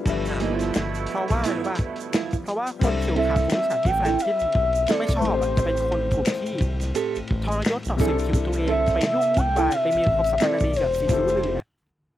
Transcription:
0.04 analog synth bass G1, horn section B2 A3 E4, upright piano F3 G3 D4 A4, string machine G3, kick, crash, shaker
0.08 string machine F3 B3, upright piano B4 E5
0.25 closed hi-hat, shaker
0.40 nylon-string guitar E3 A#3 D#4, closed hi-hat, shaker
0.54 nylon-string guitar F3 B3 E4
0.59 snare, closed hi-hat, shaker
0.74 analog synth bass G1, finger snap, snare, shaker
0.94 closed hi-hat, shaker
1.06 closed hi-hat
1.28 analog synth bass B1, kick, snare, closed hi-hat, shaker
1.44 nylon-string guitar F3 B3 E4, closed hi-hat, shaker
1.64 closed hi-hat, shaker
1.75 kick, closed hi-hat, shaker
1.96 closed hi-hat
2.00 shaker
2.13 nylon-string guitar F3 B3 E4, finger snap, snare, shaker
2.31 kick, closed hi-hat, shaker
2.46 closed hi-hat, shaker
2.67 closed hi-hat, shaker
2.79 analog synth bass C2, upright piano G3 C4 D4, kick, crash, shaker
2.83 upright piano A4 E5
3.02 ride, shaker
3.15 nylon-string guitar C4 E4 A4, soft synth lead E5, ride
3.36 kick, snare, ride, shaker
3.50 soft synth lead E5, finger snap, snare, ride, shaker
3.70 ride, shaker
3.83 analog synth bass A1, soft synth lead G5, kick, ride, shaker
4.05 nylon-string guitar C4 E4 A4, snare, ride, shaker
4.19 soft synth lead E5, ride, shaker
4.39 analog synth bass B1, ride, shaker
4.52 analog synth bass B1, kick, ride
4.73 ride, shaker
4.86 nylon-string guitar C4 E4 A4, soft synth lead D5, finger snap, ride, shaker
4.91 snare
5.07 analog synth bass C2, kick, ride, shaker
5.18 upright piano A2, soft synth lead B4, shaker
5.22 analog synth bass A1, upright piano A3 C4 G4, soft synth lead C5, ride
5.26 upright piano A4
5.33 upright piano C5
5.42 ride, shaker
5.57 kick, ride, shaker
5.77 ride, shaker
5.92 ride
6.11 kick, ride, shaker
6.25 finger snap, snare, ride, shaker
6.46 ride, shaker
6.58 analog synth bass C2, kick, ride, shaker
6.80 snare, ride, shaker
6.94 nylon-string guitar C4 G4 A4, ride, shaker
7.15 analog synth bass A1, ride, shaker
7.27 analog synth bass A1, kick, ride
7.48 ride, shaker
7.62 finger snap, ride, shaker
7.66 snare
7.83 analog synth bass B1, ride, shaker
7.97 analog synth bass C2, upright piano C3 C4 D4 E4, nylon-string guitar C4 E4 A4, kick, shaker
8.01 upright piano G#4, ride
8.08 upright piano A4
8.19 ride, shaker
8.33 kick, ride, shaker
8.53 ride, shaker
8.67 nylon-string guitar C4 E4 A4, soft synth lead E5, ride
8.86 kick, snare, ride, shaker
9.01 finger snap, snare, ride, shaker
9.05 soft synth lead E5
9.21 ride, shaker
9.34 analog synth bass C2, soft synth lead G5, kick, ride, shaker
9.56 nylon-string guitar C4 E4 A4, ride, shaker
9.71 soft synth lead E5, ride, shaker
9.91 analog synth bass A1, ride, shaker
10.03 kick, ride
10.08 analog synth bass A1
10.24 ride, shaker
10.38 nylon-string guitar C4 E4, finger snap, ride, shaker
10.42 nylon-string guitar A4, soft synth lead D5, snare
10.58 analog synth bass B1, kick, ride, shaker
10.73 analog synth bass E1, soft synth lead C5, open hi-hat, ride, shaker
10.94 ride, shaker
11.07 analog synth bass F1, upright piano F3 C4 E4 G4, kick, hi-hat pedal, ride, shaker
11.13 upright piano A4
11.28 ride, shaker
11.43 ride

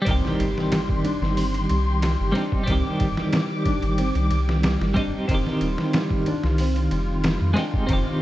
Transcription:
0.02 clean electric guitar G3 C4
0.06 sub bass C2, clean electric guitar D#3, nylon-string guitar C4, string section G4 C6, kick, ride, impact
0.11 clean electric guitar G4
0.25 snare
0.39 sub bass G1, nylon-string guitar G3, ride
0.58 snare
0.72 nylon-string guitar G3, snare, ride
0.89 kick
1.04 nylon-string guitar D4, ride
1.21 sub bass G1, snare
1.37 nylon-string guitar C4, open hi-hat
1.54 ride
1.69 sub bass C2, nylon-string guitar G3, ride
2.02 nylon-string guitar G3, snare, ride
2.20 sub bass G1
2.32 clean electric guitar G3 C4 D#4, nylon-string guitar D4, snare, ride
2.38 clean electric guitar G4
2.52 kick
2.63 clean electric guitar G3 C4, ride
2.68 sub bass C2, clean electric guitar D#3, nylon-string guitar C4, string section D6, kick
2.72 clean electric guitar G4
3.00 sub bass G1, nylon-string guitar G3, kick, ride
3.17 snare
3.33 nylon-string guitar G3, snare, ride
3.65 nylon-string guitar D4, kick, ride
3.82 sub bass G1, ride
3.98 nylon-string guitar C4, ride
4.15 sub bass C2, ride
4.31 sub bass C2, nylon-string guitar G3, ride
4.49 snare
4.63 nylon-string guitar G3, snare, ride
4.81 sub bass G1, snare
4.94 sub bass G1, clean electric guitar G3 C4 D#4, nylon-string guitar D4, kick, ride
4.99 clean electric guitar G4
5.28 sub bass F1, clean electric guitar D#3 C4, nylon-string guitar C4, string section F4, kick, ride
5.34 clean electric guitar G4
5.46 snare
5.61 sub bass D#1, nylon-string guitar G3, ride
5.78 snare
5.93 nylon-string guitar G3, snare, ride
6.11 kick
6.26 nylon-string guitar D4, ride
6.44 sub bass C2, snare
6.58 nylon-string guitar C4, open hi-hat
6.76 ride
6.91 sub bass F1, nylon-string guitar G3, ride
7.24 nylon-string guitar G3, snare, ride
7.41 sub bass F2
7.54 clean electric guitar G#3 C4 D#4, nylon-string guitar D4, snare, ride
7.58 clean electric guitar G4
7.74 kick
7.87 sub bass F1, clean electric guitar D#3 C4, nylon-string guitar C4, string section F5, kick, ride
7.93 clean electric guitar G4

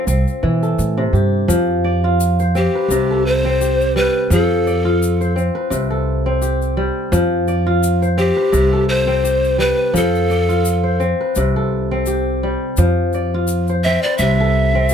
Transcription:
Already playing: kora F3 F4 A4 C5
0.07 upright bass C2, kora C4, shaker
0.28 shaker
0.43 upright bass B2, kora E3
0.63 kora A4, shaker
0.78 upright bass A2, shaker
0.97 kora C3
1.13 upright bass G2, kora G4, shaker
1.48 upright bass F2, kora F3, shaker
1.84 kora D5
2.04 kora F4
2.20 shaker
2.39 kora C5, shaker
2.55 kora C4, pan flute G4, shaker
2.75 kora B4
2.88 upright bass C2, kora C3, shaker
3.11 kora A4
3.26 pan flute C5
3.45 kora C4
3.61 kora G4, shaker
3.81 shaker
3.96 kora G3, pan flute B4
4.30 upright bass F2, kora F3, pan flute A4, shaker
4.67 kora D5, shaker
4.85 kora F4
5.02 shaker
5.21 kora C5, shaker
5.36 kora C4, shaker
5.55 kora B4
5.70 upright bass C2, kora C3, shaker
5.90 kora A4
6.26 kora C4
6.42 kora G4, shaker
6.62 shaker
6.77 kora G3
7.12 upright bass F2, kora F3, shaker
7.48 kora D5, shaker
7.67 kora F4
7.83 shaker
8.02 kora C5, shaker
8.18 kora C4, pan flute G4, shaker
8.37 kora B4
8.52 upright bass C2, kora C3, shaker
8.73 kora A4
8.89 pan flute C5
9.07 kora C4
9.24 kora G4, shaker
9.44 shaker
9.58 kora G3, pan flute B4
9.94 upright bass F2, kora F3, pan flute A4, shaker
10.15 shaker
10.30 kora D5, shaker
10.49 kora F4, shaker
10.65 shaker
10.84 kora C5
11.00 kora C4, shaker
11.21 kora B4
11.35 upright bass C2, kora C3, shaker
11.56 kora A4
11.91 kora C4
12.06 kora G4, shaker
12.43 kora G3
12.77 upright bass F2, kora F3, shaker
13.13 kora D5, shaker
13.34 kora F4
13.47 shaker
13.68 kora C5, shaker
13.84 kora C4, pan flute E5, shaker
14.03 kora B4, pan flute D5
14.18 upright bass C2, kora C3, pan flute E5, shaker
14.40 kora A4
14.75 kora C4
14.89 shaker

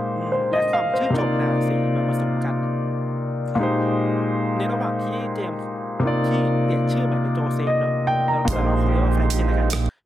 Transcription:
Already playing: grand piano A#2 G#3 D#4 G4 C5
0.32 grand piano C5
0.53 grand piano D#5
0.73 grand piano F5
0.94 grand piano C5
1.10 grand piano C3 A#3 D#4
1.16 grand piano F4 D5
3.55 grand piano A#2 G#3 D#4
3.61 grand piano G4 C5
5.99 grand piano C3 A#3 D#4
6.05 grand piano F4 D5
7.67 grand piano D#5
8.07 grand piano G5
8.28 grand piano A#5
8.45 analog synth bass A#1, grand piano A#2 G#3 D#4, clean electric guitar A#2, kick, closed hi-hat
8.51 grand piano G4 C5
8.68 clean electric guitar G#3
8.88 clean electric guitar G4
9.09 clean electric guitar D#4
9.30 clean electric guitar G4, closed hi-hat
9.50 clean electric guitar D#4
9.70 clean electric guitar A#2, cross-stick, closed hi-hat

